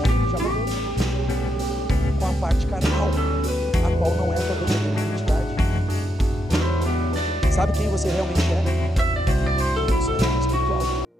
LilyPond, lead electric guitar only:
\new Staff \with { instrumentName = "Lead electric guitar" } { \time 12/8 \key a \mixolydian \tempo 4. = 65 g'8 g'2. r4 <e' c''>8 <cis' a'>8 b'8~ | b'4. r2. <e' c''>8 <b g'>8 d''8~ | d''4. r4 e''16 d''16 c''16 d''16 c''16 a'16 e'16 a'16 e'8 fis'4 | }